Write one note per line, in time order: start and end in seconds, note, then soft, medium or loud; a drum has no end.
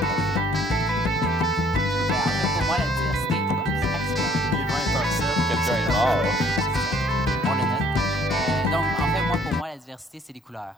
0.00 0.18 G2 medium
0.00 0.09 B3 medium
0.00 0.37 F#4 medium
0.00 0.35 A4 medium
0.00 closed hi-hat soft
0.00 muted conga medium
0.00 low conga soft
0.00 low agogo medium
0.09 0.36 D4 soft
0.09 high conga medium
0.18 0.60 G1 medium
0.18 0.69 G2 medium
0.18 snare medium
0.18 closed hi-hat medium
0.28 low conga medium
0.35 0.70 D4 medium
0.35 0.70 G4 medium
0.35 closed hi-hat soft
0.35 muted conga loud
0.35 high conga medium
0.35 low conga soft
0.35 low agogo medium
0.53 0.71 D3 medium
0.53 1.08 E4 medium
0.53 snare soft
0.53 closed hi-hat soft
0.53 low conga medium
0.53 low agogo medium
0.62 high conga medium
0.69 1.12 A1 loud
0.69 1.23 A2 medium
0.69 0.88 A4 medium
0.69 kick medium
0.69 closed hi-hat medium
0.69 muted conga medium
0.69 low conga soft
0.80 low conga medium
0.87 1.74 A3 medium
0.87 1.06 B4 medium
0.87 closed hi-hat soft
0.87 low agogo medium
0.97 high conga medium
1.04 1.41 C#4 medium
1.04 1.39 A4 medium
1.04 1.28 A4 medium
1.04 kick medium
1.04 closed hi-hat soft
1.04 muted conga medium
1.04 low conga soft
1.16 low conga medium
1.22 1.74 E2 medium
1.22 1.51 E2 medium
1.22 snare medium
1.22 closed hi-hat medium
1.22 high conga medium
1.22 low conga soft
1.22 low agogo medium
1.26 1.42 G4 medium
1.39 1.74 A4 medium
1.39 closed hi-hat soft
1.39 muted conga medium
1.39 low conga medium
1.39 low agogo medium
1.43 1.74 A4 medium
1.56 1.71 E2 medium
1.56 1.73 E3 medium
1.56 closed hi-hat soft
1.56 high conga medium
1.73 2.15 G1 medium
1.73 2.25 G2 medium
1.73 2.08 B4 medium
1.73 kick medium
1.73 closed hi-hat medium
1.73 muted conga medium
1.73 low conga medium
1.73 low agogo medium
1.78 2.12 B4 loud
1.85 high conga medium
1.90 2.78 B3 medium
1.90 closed hi-hat soft
2.01 low conga medium
2.08 2.78 D4 medium
2.08 2.26 A4 medium
2.08 2.62 D5 loud
2.08 closed hi-hat soft
2.08 muted conga medium
2.08 low conga soft
2.08 low agogo medium
2.18 high conga medium
2.26 2.67 G1 medium
2.26 2.44 G2 medium
2.26 2.44 G4 medium
2.26 snare medium
2.26 closed hi-hat medium
2.35 low conga medium
2.43 2.61 A2 medium
2.43 2.61 A4 medium
2.43 closed hi-hat soft
2.43 muted conga medium
2.43 high conga medium
2.43 low conga soft
2.43 low agogo medium
2.60 2.79 B4 loud
2.60 2.78 B4 medium
2.60 kick medium
2.60 closed hi-hat medium
2.60 low conga medium
2.60 low agogo medium
2.70 high conga medium
2.76 3.19 C2 loud
2.76 3.30 C3 medium
2.76 3.17 C5 medium
2.76 3.12 C5 medium
2.76 kick medium
2.76 closed hi-hat medium
2.76 muted conga medium
2.76 low conga soft
2.88 low conga medium
2.95 4.00 G3 medium
2.95 closed hi-hat soft
2.95 low agogo medium
3.05 high conga medium
3.13 3.47 D4 medium
3.13 3.30 B4 medium
3.13 kick medium
3.13 closed hi-hat soft
3.13 low conga soft
3.23 low conga medium
3.29 3.80 G2 medium
3.29 3.58 G2 medium
3.29 3.64 A4 medium
3.29 snare medium
3.29 closed hi-hat medium
3.29 high conga loud
3.29 low conga soft
3.29 low agogo medium
3.47 3.81 D4 medium
3.47 closed hi-hat soft
3.47 muted conga medium
3.47 low conga medium
3.47 low agogo medium
3.65 3.79 D2 medium
3.65 3.81 E3 medium
3.65 3.82 G4 medium
3.65 closed hi-hat medium
3.65 high conga loud
3.76 low conga soft
3.82 4.24 G1 medium
3.82 4.34 G2 medium
3.82 4.15 G4 loud
3.82 3.99 D5 medium
3.82 kick medium
3.82 closed hi-hat medium
3.82 muted conga loud
3.82 low conga loud
3.82 low agogo medium
3.93 high conga medium
3.99 4.84 B3 medium
3.99 4.16 B4 medium
3.99 closed hi-hat soft
4.10 low conga medium
4.15 4.52 D4 medium
4.15 4.48 G4 loud
4.15 4.50 A4 medium
4.15 closed hi-hat soft
4.15 muted conga medium
4.15 low conga soft
4.19 low agogo medium
4.27 high conga medium
4.35 4.76 G1 medium
4.35 4.85 G2 medium
4.35 snare medium
4.35 closed hi-hat medium
4.44 low conga medium
4.52 4.85 D4 medium
4.52 4.85 G4 medium
4.52 closed hi-hat soft
4.52 muted conga medium
4.52 high conga medium
4.52 low conga soft
4.52 low agogo medium
4.68 4.86 D3 medium
4.68 5.04 A4 loud
4.68 snare soft
4.68 closed hi-hat soft
4.68 low conga medium
4.68 low agogo medium
4.78 high conga medium
4.86 5.27 A1 medium
4.86 5.37 A2 medium
4.86 5.88 E3 medium
4.86 5.03 A3 medium
4.86 5.22 C#4 medium
4.86 5.91 E4 medium
4.86 5.03 A4 medium
4.86 kick medium
4.86 closed hi-hat medium
4.86 muted conga medium
4.86 low conga soft
4.94 low conga medium
5.02 5.88 A3 medium
5.02 5.20 B4 medium
5.02 5.19 C#5 medium
5.02 closed hi-hat soft
5.02 low agogo medium
5.12 high conga medium
5.19 5.54 A4 medium
5.19 5.86 C#5 medium
5.19 kick medium
5.19 closed hi-hat soft
5.19 muted conga medium
5.19 low conga soft
5.28 low conga medium
5.36 5.65 E2 medium
5.36 5.54 C#3 medium
5.36 snare medium
5.36 closed hi-hat medium
5.36 high conga medium
5.36 low conga soft
5.36 low agogo medium
5.54 5.72 B2 medium
5.54 5.89 A4 medium
5.54 closed hi-hat medium
5.54 muted conga medium
5.54 low conga medium
5.54 low agogo medium
5.72 5.86 A1 medium
5.72 5.90 A2 medium
5.72 closed hi-hat soft
5.72 high conga medium
5.80 low conga soft
5.88 6.30 G1 medium
5.88 6.39 G2 medium
5.88 6.23 B4 medium
5.88 6.05 B4 loud
5.88 kick medium
5.88 closed hi-hat medium
5.88 muted conga medium
5.88 low conga medium
5.88 low agogo medium
5.96 high conga medium
6.05 6.91 B3 medium
6.05 6.24 A4 medium
6.05 closed hi-hat soft
6.15 low conga medium
6.23 6.91 D4 medium
6.23 6.41 A4 medium
6.23 6.57 B4 loud
6.23 closed hi-hat soft
6.23 muted conga medium
6.23 low conga soft
6.23 low agogo medium
6.32 high conga medium
6.40 6.82 G1 medium
6.40 6.58 G2 medium
6.40 6.58 G4 medium
6.40 snare medium
6.40 closed hi-hat medium
6.49 low conga medium
6.56 6.75 A2 medium
6.56 6.66 A4 medium
6.56 6.75 A4 medium
6.56 closed hi-hat soft
6.56 muted conga medium
6.56 high conga medium
6.61 low agogo medium
6.74 6.92 B2 medium
6.74 7.10 G4 loud
6.74 6.92 B4 medium
6.74 kick medium
6.74 snare soft
6.74 closed hi-hat soft
6.74 low conga medium
6.74 low agogo medium
6.83 high conga medium
6.92 7.33 C2 loud
6.92 7.43 C3 medium
6.92 7.26 C5 medium
6.92 kick medium
6.92 closed hi-hat medium
6.92 muted conga medium
7.01 low conga medium
7.08 8.14 G3 medium
7.08 7.26 A4 medium
7.08 closed hi-hat soft
7.08 low agogo medium
7.18 high conga medium
7.18 low conga soft
7.26 7.95 D4 medium
7.26 7.35 G4 medium
7.26 7.44 B4 medium
7.26 kick medium
7.26 closed hi-hat soft
7.26 muted conga medium
7.36 low conga medium
7.43 7.73 G2 medium
7.43 7.61 C3 medium
7.43 7.80 E4 medium
7.43 7.78 A4 medium
7.43 snare medium
7.43 closed hi-hat medium
7.43 high conga medium
7.43 low conga soft
7.43 low agogo medium
7.62 7.79 B2 soft
7.62 closed hi-hat soft
7.62 muted conga medium
7.62 low conga medium
7.62 low agogo medium
7.79 7.93 D2 medium
7.79 7.97 A2 medium
7.79 7.97 G4 medium
7.79 closed hi-hat soft
7.79 high conga medium
7.79 low conga soft
7.96 8.37 G1 medium
7.96 8.47 G2 medium
7.96 8.29 G4 medium
7.96 8.14 D5 medium
7.96 kick medium
7.96 closed hi-hat medium
7.96 muted conga medium
7.96 low conga medium
7.96 low agogo medium
8.04 high conga medium
8.13 8.99 B3 medium
8.13 8.31 D5 medium
8.13 closed hi-hat soft
8.21 low conga medium
8.30 8.66 D4 medium
8.30 8.63 F#4 medium
8.30 8.65 A4 medium
8.30 closed hi-hat soft
8.30 muted conga medium
8.30 low conga soft
8.30 low agogo medium
8.39 high conga medium
8.48 8.89 G1 medium
8.48 8.98 G2 medium
8.48 snare medium
8.48 closed hi-hat medium
8.56 low conga medium
8.65 8.99 D4 medium
8.65 8.99 G4 medium
8.65 closed hi-hat soft
8.65 muted conga medium
8.65 high conga medium
8.65 low conga soft
8.65 low agogo medium
8.82 9.31 E4 medium
8.82 closed hi-hat soft
8.82 low agogo medium
8.90 high conga medium
8.99 9.41 A1 loud
8.99 9.53 A2 medium
8.99 9.17 A4 medium
8.99 kick medium
8.99 closed hi-hat medium
8.99 muted conga medium
8.99 low conga soft
9.07 low conga medium
9.18 9.62 A3 medium
9.18 9.34 B4 medium
9.18 closed hi-hat soft
9.18 low agogo medium
9.25 high conga medium
9.32 9.62 C#4 medium
9.32 9.52 A4 medium
9.32 muted clean electric guitar stroke medium
9.32 kick medium
9.32 closed hi-hat soft
9.32 muted conga medium
9.32 low conga soft
9.43 low conga medium
9.51 9.62 E2 medium
9.51 9.62 G4 medium
9.51 snare medium
9.51 closed hi-hat medium
9.51 high conga medium
9.51 low conga soft
9.51 low agogo medium